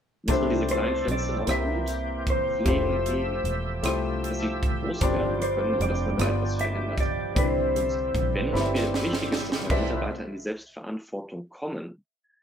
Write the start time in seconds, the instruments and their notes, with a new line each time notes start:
0.28 fingered electric bass C2, tonewheel organ E3 C4 D4 A4, grand piano A3 C4 D4 E4 G4 C5, kick, closed hi-hat
0.69 clean electric guitar C5, closed hi-hat
1.08 fingered electric bass B1, clean electric guitar D5, closed hi-hat
1.46 fingered electric bass C2, grand piano C3 A#3 C4 E4 G4 C5, tonewheel organ A#3 G4, cross-stick, closed hi-hat
1.51 clean electric guitar E5
1.88 closed hi-hat
2.27 clean electric guitar C5, kick, closed hi-hat
2.65 fingered electric bass F1, tonewheel organ F3 A3 G4 E5, grand piano A3 E4 F4 G4 C5, clean electric guitar C5, kick, closed hi-hat
3.06 closed hi-hat
3.44 fingered electric bass E1, closed hi-hat
3.82 fingered electric bass C2, grand piano A3 E4 F4 G4 C5, cross-stick, closed hi-hat
4.24 closed hi-hat
4.63 kick, closed hi-hat
5.01 fingered electric bass G1, grand piano G2 C4 D4 F4 G4 D5, tonewheel organ F3 C4 D4, kick, closed hi-hat
5.42 clean electric guitar C5, closed hi-hat
5.80 fingered electric bass F1, clean electric guitar D5, closed hi-hat
6.18 fingered electric bass G1, grand piano G2 B3 D4 F4 G4 D5, tonewheel organ G3 D4, cross-stick, closed hi-hat
6.59 clean electric guitar E5, closed hi-hat
6.98 clean electric guitar D5, kick, closed hi-hat
7.35 fingered electric bass C2, grand piano D3 C4 D4 G4 D5 B5, tonewheel organ D3 C4 E4, clean electric guitar C5, kick, closed hi-hat
7.42 grand piano E4
7.76 closed hi-hat
8.15 fingered electric bass B1, kick, cross-stick, closed hi-hat
8.35 clean electric guitar B4
8.52 fingered electric bass G1, grand piano C4 E4 G4 D5 B5, snare
8.61 grand piano E5
8.75 snare
8.94 snare
9.13 snare
9.32 snare
9.52 snare
9.69 fingered electric bass C2, grand piano C2 C4 E4 G4 B4 D5, tonewheel organ D3 C4 E4 B4, clean electric guitar E5, kick, crash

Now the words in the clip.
muss man diese kleinen Pflänzchen auch gut pflegen, hegen, dass sie groß werden können und dass man da etwas verändert. Und wenn mir wichtig ist, dass meine Mitarbeiter in die Selbstverantwortung kommen,